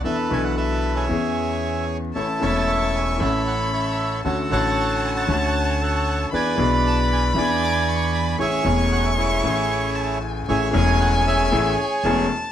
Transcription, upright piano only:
\new Staff \with { instrumentName = "Upright piano" } { \time 4/4 \key a \major \tempo 4 = 115 <e, e b d' a'>8 <b,, b, e b d' a'>4. <e, e b cis' gis'>2 | <a,, a, e a cis' a'>8 <e,, e, e a cis' a'>4. <a,, a, e a cis' a'>2 | <d, d a cis' fis'>8 <a,, a, d a cis' fis'>4. <d, d a cis' fis'>2 | <e, e b d' gis'>8 <b,, b, e b d' gis'>4. <e, e b d' gis'>2 |
<a,, a, e a cis' gis'>8 <e,, e, e a cis' gis'>4. <a,, a, e a cis' gis'>2 | <a,, a, e a cis' gis'>8 <e,, e, e a cis' gis'>4. <a,, a, e a cis' gis'>8 r8 <e,, e, e a cis' gis'>8 r8 | }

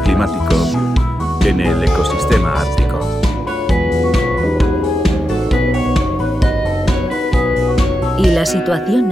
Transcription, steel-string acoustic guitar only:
\new Staff \with { instrumentName = "Steel-string acoustic guitar" } { \time 4/4 \key e \major \tempo 4 = 132 <e, b, e gis b e'>8 <e gis b e'>8 <e, b, e gis b e'>4 <e gis b e'>8 <e gis b e'>8 <e, b, e gis b e'>8 <e gis b e'>8 | <d a d' fis'>4 <d a>8 <a d' fis'>8 <d a d' fis'>4 <d a d' fis'>8 <a d' fis'>8 | <e, b, fis gis b fis'>4 <fis gis b fis'>8 <fis gis b fis'>8 <fis gis b fis'>4 <fis gis b fis'>8 <fis gis b fis'>8 | <b, fis b dis' fis'>4 <fis b dis' fis'>8 <b dis' fis'>8 <fis b dis' fis'>4 <fis b dis' fis'>8 <b dis' fis'>8 |
<b, fis b dis' fis'>4 <fis b dis'>8 <b dis' fis'>8 r2 | }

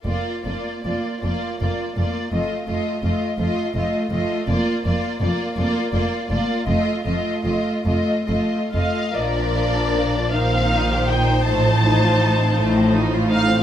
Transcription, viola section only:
\new Staff \with { instrumentName = "Viola section" } { \time 6/8 \key bes \major \tempo 4. = 54 << { r2. | r2. | r2. | r2. |
d'4. ees'4.~ | ees'2. | } \\ { bes8 bes8 bes8 bes8 bes8 bes8 | a8 a8 a8 a8 a8 a8 | bes8 bes8 bes8 bes8 bes8 bes8 | a8 a8 a8 a8 a8 a8 |
f4. ees4. | f2. | } >> }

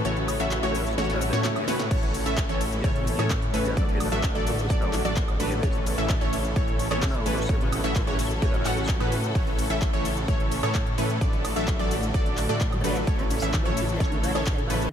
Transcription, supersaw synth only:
\new Staff \with { instrumentName = "Supersaw synth" } { \time 4/4 \key a \major \tempo 4 = 129 <e a cis' fis' cis''>8. <e a cis' fis' e''>8 <e a cis' fis' cis''>16 r8 <e a cis' fis' cis''>8. <e a cis' fis' cis''>16 r8 <e a cis' fis' b'>8 | <e a cis' a' cis''>8. <e a cis' a' e''>8 <e a cis' a' cis''>16 r8 <e a cis' a' cis''>8. <e a cis' a' cis''>16 r8 <e a cis' a' b'>8 | <fis a d' a' d''>8. <fis a d' a' e''>8 <fis a d' a' d''>16 r8 <fis a d' a' d''>8. <fis a d' a' d''>16 r8 <fis a d' a' b'>8 | <e a cis' a' cis''>8. <e a cis' a' e''>8 <e a cis' a' cis''>16 r8 <e a cis' a' cis''>8. <e a cis' a' cis''>16 r8 <e a cis' a' b'>8 |
<e a cis' fis' cis''>8. <e a cis' fis' e''>8 <e a cis' fis' cis''>16 r8 <e a cis' fis' cis''>8 <e a cis' fis' fis''>8. <e a cis' fis' b'>16 r8 | <e a cis' a' cis''>8. <e a cis' a' e''>8 <e a cis' a' cis''>16 r8 <e a cis' a' cis''>8. <e a cis' a' cis''>16 r8 <e a cis' a' b'>8 | <fis a d' a' d''>8. <fis a d' a' e''>8 <fis a d' a' d''>16 r8 <fis a d' a' d''>8. <fis a d' a' d''>16 r8 <fis a d' a' b'>8 | <e a cis' a' cis''>8. <e a cis' a' e''>8 <e a cis' a' cis''>16 r8 <e a cis' a' cis''>8. <e a cis' a' cis''>16 r8 <e a cis' a' b'>8 | }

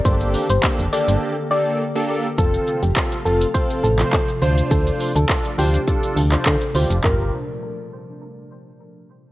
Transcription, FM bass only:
\new Staff \with { instrumentName = "FM bass" } { \clef bass \time 4/4 \key g \minor \tempo 4 = 103 g,,8. g,,16 r16 f,,16 r16 g,,16 r2 | f,,8 r16 f,,16 r8 f,,8 r8 a,,8 r8 d,8 | d,8 r16 d,16 r8 d,8 r8 d,8 d16 r16 d,16 f,,16 | g,,8 r2. r8 | }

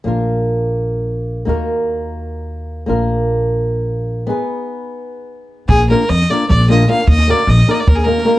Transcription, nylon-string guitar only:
\new Staff \with { instrumentName = "Nylon-string guitar" } { \time 7/8 \tempo 4 = 150 <bes d' f' bes'>2.~ <bes d' f' bes'>8 | <bes ees' ges' bes'>2.~ <bes ees' ges' bes'>8 | <bes d' f' bes'>2.~ <bes d' f' bes'>8 | <ces' ees' aes' ces''>2.~ <ces' ees' aes' ces''>8 |
r8 <bes d' f' bes'>8 r8 <bes d' f' bes'>8 r8 <bes d' f' bes'>8 <bes d' f' bes'>8 | r8 <bes ees' ges' bes'>8 r8 <bes ees' ges' bes'>8 r8 <bes ees' ges' bes'>8 <bes ees' ges' bes'>8 | }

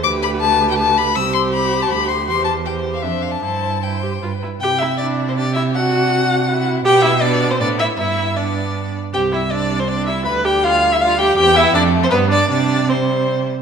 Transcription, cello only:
\new Staff \with { instrumentName = "Cello" } { \clef bass \time 3/4 \key c \major \tempo 4 = 160 d,2. | c,2 d,4 | e,2 f,4 | g,2 g,8 r8 |
c2.~ | c2. | b,2 a,4 | g,2~ g,8 r8 |
c,2. | d,2. | e,4 f,4 g,4 | c2~ c8 r8 | }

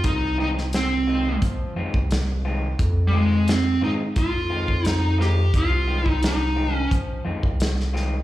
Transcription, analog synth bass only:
\new Staff \with { instrumentName = "Analog synth bass" } { \clef bass \time 4/4 \key f \minor \tempo 4 = 87 c,2 f8 f,16 c,4~ c,16 | f,4. aes,8 f,8. f,4~ f,16 | c,2 f8 f,16 c,4~ c,16 | }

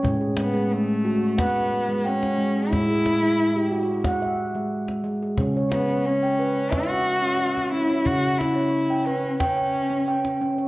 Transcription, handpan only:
<<
  \new Staff \with { instrumentName = "Handpan" } { \time 4/4 \key a \lydian \tempo 4 = 90 << { cis''16 gis'8 gis'8. r4. g''8. gis'16~ | gis'16 gis'8 gis'8 g'8. r16 e''8. r8. gis'16~ | gis'16 cis''8 cis''8 g''8. r16 e''8. e''8. cis''16~ | cis''8 r16 cis''8 g''8. r16 g''8. g''8. cis''16 | } \\ { gis8 r16 gis8 r16 fis'8 fis''8 r16 gis8 r16 gis8 | gis8 r16 gis8 r16 fis'8 fis''8 r16 gis8 r16 gis8 | cis'8 r16 cis'8 r16 b'8 e''8 r16 cis'8 r16 cis'8 | cis'8 r16 cis'8 r16 b'8 g''8 r16 cis'8 r16 cis'8 | } >> }
  \new Staff \with { instrumentName = "Handpan" } { \clef bass \time 4/4 \key a \lydian a,1 | a,1 | cis1 | cis1 | }
>>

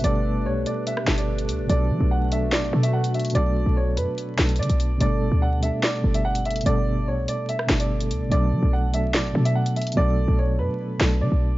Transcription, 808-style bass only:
\new Staff \with { instrumentName = "808-style bass" } { \clef bass \time 4/4 \key g \lydian \tempo 4 = 145 g,,4 b,,8 r4 g,,4 d,16 g,,16 | b,,8 fis16 b,,4~ b,,16 a,,8 b,4. | b,,8. b,,8. fis,16 r8. b,,8 d16 b,,8. | g,,8. d,4 r8. g,,4. |
g,,4 b,,8 r4 g,,4 d,16 g,,16 | b,,8 fis16 b,,4~ b,,16 a,,8 b,4. | b,,8. b,,8. fis,16 r8. b,,8 d16 b,,8. | }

